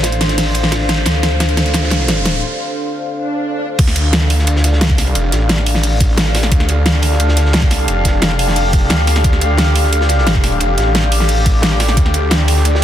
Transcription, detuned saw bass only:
0.00 1.05 A1 medium
1.06 2.41 D2 loud
3.79 4.74 D2 loud
4.74 5.01 C#2 loud
5.01 5.14 C2 loud
5.15 5.31 F1 loud
5.32 6.50 A1 loud
6.52 7.47 D2 loud
7.47 7.74 C#2 loud
7.74 7.87 C2 loud
7.88 8.04 F1 loud
8.05 8.89 F1 loud
8.90 9.23 D2 loud
9.24 10.59 D2 loud
10.61 10.76 F1 loud
10.78 11.96 A1 loud
11.97 12.83 D2 loud

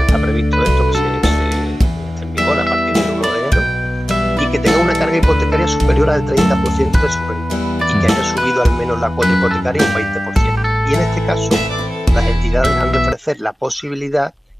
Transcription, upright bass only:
0.09 0.59 D2 medium
0.67 1.15 C2 medium
1.23 1.72 D2 medium
1.81 3.30 E2 medium
3.52 5.02 B1 medium
5.23 5.73 D2 medium
5.80 6.29 C2 medium
6.38 6.86 D2 medium
6.94 8.44 E2 medium
8.65 10.15 E2 medium
10.36 11.86 A1 medium
12.07 12.57 E1 medium
12.64 13.12 B1 medium

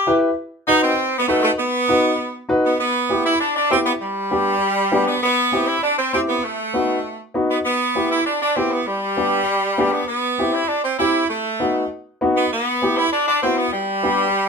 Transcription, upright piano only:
0.07 0.28 E4 medium
0.07 0.28 G4 medium
0.07 0.29 B4 medium
0.67 0.89 D#4 medium
0.67 0.89 F#4 medium
0.67 0.89 B4 medium
1.28 1.49 D#4 medium
1.28 1.49 F#4 medium
1.28 1.50 B4 medium
1.88 2.10 D#4 medium
1.88 2.10 F#4 medium
1.88 2.10 B4 medium
2.49 2.70 D#4 medium
2.49 2.71 F#4 medium
2.49 2.71 B4 medium
3.09 3.31 B3 medium
3.09 3.31 E4 medium
3.09 3.32 G4 medium
3.70 3.92 B3 medium
3.70 3.92 E4 medium
3.70 3.92 G4 medium
4.31 4.53 B3 medium
4.31 4.53 D4 medium
4.31 4.53 G4 medium
4.92 5.13 B3 medium
4.92 5.13 D4 medium
4.92 5.14 G4 medium
5.52 5.74 C4 medium
5.52 5.74 E4 medium
5.52 5.74 G4 medium
6.13 6.35 C4 medium
6.13 6.35 E4 medium
6.13 6.35 G4 medium
6.74 6.95 B3 medium
6.74 6.96 D#4 medium
6.74 6.96 F#4 medium
7.34 7.56 B3 medium
7.34 7.56 D#4 medium
7.34 7.57 F#4 medium
7.95 8.17 B3 medium
7.95 8.17 E4 medium
7.95 8.17 G4 medium
8.56 8.78 B3 medium
8.56 8.78 E4 medium
8.56 8.78 G4 medium
9.17 9.39 B3 medium
9.17 9.39 D4 medium
9.17 9.39 G4 medium
9.78 9.99 B3 medium
9.78 10.00 D4 medium
9.78 10.00 G4 medium
10.38 10.60 C4 medium
10.38 10.60 E4 medium
10.38 10.61 G4 medium
10.99 11.21 C4 medium
10.99 11.21 E4 medium
10.99 11.21 G4 medium
11.60 11.82 B3 medium
11.60 11.82 D#4 medium
11.60 11.82 F#4 medium
12.21 12.43 B3 medium
12.21 12.43 D#4 medium
12.21 12.43 F#4 medium
12.82 13.03 B3 medium
12.82 13.04 E4 medium
12.82 13.04 G4 medium
13.43 13.64 B3 medium
13.43 13.64 E4 medium
13.43 13.65 F#4 medium
14.03 14.25 B3 medium
14.03 14.25 D4 medium
14.03 14.25 G4 medium

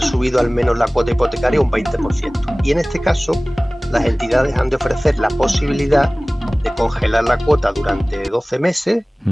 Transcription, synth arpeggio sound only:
0.02 0.06 F4 loud
0.27 0.33 F4 medium
0.38 0.43 F4 loud
0.62 0.69 F4 medium
0.76 0.80 F4 medium
1.00 1.06 F4 medium
1.12 1.16 F4 loud
1.36 1.43 F4 medium
1.50 1.54 F4 loud
1.74 1.80 F4 medium
1.85 1.90 F4 loud
2.10 2.17 F4 medium
2.23 2.27 F4 loud
2.35 2.42 F4 loud
2.48 2.52 C4 medium
2.59 2.64 F4 medium
2.84 2.88 G#4 medium
2.97 3.03 F4 medium
3.08 3.13 F4 loud
3.33 3.40 F4 loud
3.46 3.50 F4 loud
3.71 3.77 F4 loud
3.82 3.87 F4 loud
4.07 4.14 F4 loud
4.20 4.24 F4 loud
4.45 4.51 F4 loud
4.56 4.61 F4 loud
4.81 4.88 F4 loud
4.94 4.98 F4 loud
5.18 5.24 F4 medium
5.30 5.34 F4 loud
5.54 5.61 F4 loud
5.68 5.72 F4 loud
5.92 5.98 F4 loud
6.04 6.08 F4 loud
6.28 6.35 F4 loud
6.41 6.45 F4 medium
6.66 6.72 F4 loud
6.77 6.82 F4 loud
7.02 7.09 F4 loud
7.15 7.19 F4 loud
7.40 7.46 F4 loud
7.51 7.56 F4 medium
7.76 7.83 F4 loud
7.89 7.93 F4 loud
8.14 8.19 F4 loud
8.25 8.28 F4 loud

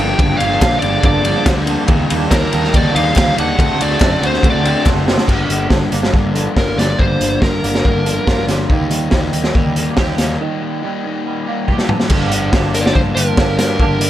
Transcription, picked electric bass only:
0.00 0.13 G1 medium
0.18 0.33 G1 loud
0.41 0.55 G1 medium
0.61 0.76 A#1 medium
0.83 0.97 G1 loud
1.03 1.33 G1 medium
1.46 1.75 D2 medium
1.88 2.03 D#2 medium
2.11 2.25 D#2 loud
2.31 2.46 D#2 medium
2.54 2.68 D#2 loud
2.73 2.88 D#2 medium
2.95 3.10 D#2 medium
3.17 3.31 D#2 medium
3.39 3.53 D#2 medium
3.59 3.73 D2 loud
3.81 3.95 D2 medium
4.01 4.15 F#2 medium
4.22 4.36 D2 medium
4.43 4.72 D2 medium
4.86 5.15 F#1 medium
5.27 5.44 G1 medium
5.49 5.66 G1 medium
5.70 5.87 G1 medium
5.93 6.09 G1 medium
6.13 6.47 G1 medium
6.57 6.73 G1 medium
6.77 6.94 G1 medium
6.98 7.15 G1 medium
7.21 7.37 G1 medium
7.42 7.58 G1 medium
7.64 7.80 G1 medium
7.85 8.18 G1 medium
8.27 8.44 G1 medium
8.47 8.64 G1 medium
8.70 8.87 D#2 medium
8.90 9.07 D#2 medium
9.12 9.29 D#2 medium
9.33 9.50 D#2 medium
9.55 9.88 D#2 medium
9.97 10.14 D#2 medium
10.19 10.36 D#2 medium
12.10 12.49 G1 medium
12.52 12.91 G1 medium
12.96 13.15 G1 medium
13.15 13.35 G1 medium
13.36 13.56 G1 medium
13.58 13.77 G2 medium
13.79 13.99 G1 medium
14.00 14.09 G1 medium

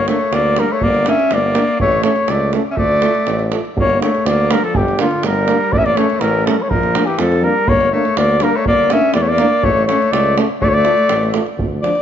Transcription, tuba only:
0.32 0.59 D2 medium
0.81 1.08 G1 medium
1.31 1.58 G1 medium
1.80 2.07 A1 medium
2.28 2.55 C#2 loud
2.77 3.04 D2 medium
3.27 3.54 A1 medium
3.76 4.03 G1 medium
4.25 4.52 D2 loud
4.74 5.01 G1 medium
5.23 5.50 G1 medium
5.72 5.99 A1 medium
6.21 6.48 A1 loud
6.71 6.97 A#1 medium
7.19 7.46 F2 loud
7.68 7.95 G1 medium
8.18 8.44 D2 loud
8.66 8.93 G1 medium
9.15 9.42 E2 loud
9.63 9.90 A1 medium
10.12 10.39 C#2 loud
10.62 10.88 D2 medium
11.09 11.37 A1 medium
11.58 11.85 D2 medium

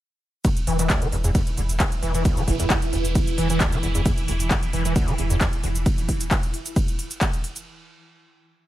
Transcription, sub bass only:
0.67 0.79 E1 loud
0.79 0.90 E1 medium
1.12 1.24 E1 loud
1.24 1.35 E1 medium
1.57 1.69 E1 loud
1.69 1.80 E1 medium
2.03 2.14 E1 loud
2.14 2.25 E1 medium
2.48 2.59 E1 loud
2.60 2.70 E1 medium
2.93 3.04 E1 loud
3.05 3.15 E1 medium
3.38 3.49 E1 loud
3.50 3.60 E1 medium
3.83 3.94 E1 medium
3.95 4.05 E1 medium
4.28 4.39 E1 loud
4.40 4.50 E1 medium
4.73 4.84 E1 loud
4.85 4.96 E1 medium
5.18 5.30 E1 loud
5.30 5.41 E1 medium
5.63 5.75 E1 medium
5.75 5.86 E1 medium

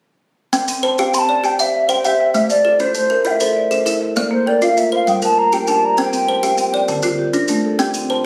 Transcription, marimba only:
0.69 0.99 C4 medium
0.84 1.29 A5 medium
0.99 1.44 F5 medium
1.15 1.44 C4 medium
1.29 1.74 G5 medium
1.44 1.89 A5 medium
1.59 1.89 C5 medium
1.75 2.20 F5 medium
1.89 2.35 E5 medium
2.06 2.35 G4 medium
2.20 2.65 G5 medium
2.35 2.65 F5 medium
2.50 2.80 A3 medium
2.65 3.10 F4 medium
2.95 3.25 A3 medium
3.11 3.56 E5 medium
3.26 3.71 F4 medium
3.41 3.71 A4 medium
3.56 4.01 D5 medium
3.71 4.16 C5 medium
3.86 4.16 E4 medium
4.01 4.46 E5 medium
4.16 4.46 D5 medium
4.31 4.61 A#3 medium
4.46 4.92 G5 medium
4.63 5.08 E5 medium
4.77 5.07 A#3 medium
4.92 5.37 F5 medium
5.07 5.37 G5 medium
5.23 5.53 G3 medium
5.38 5.83 C5 medium
5.53 5.98 A#4 medium
5.68 5.98 D4 medium
5.83 6.28 D5 medium
5.98 6.28 C5 medium
6.13 6.43 C4 medium
6.28 6.74 A5 medium
6.43 6.89 F5 medium
6.58 6.88 C4 medium
6.73 7.19 G5 medium
6.88 7.19 A5 medium
7.03 7.34 D3 medium
7.19 7.64 G4 medium
7.33 7.79 F4 medium
7.49 7.80 A3 medium
7.65 8.10 A4 medium
7.79 8.10 G4 medium
7.95 8.25 C4 medium
8.10 8.26 A5 medium

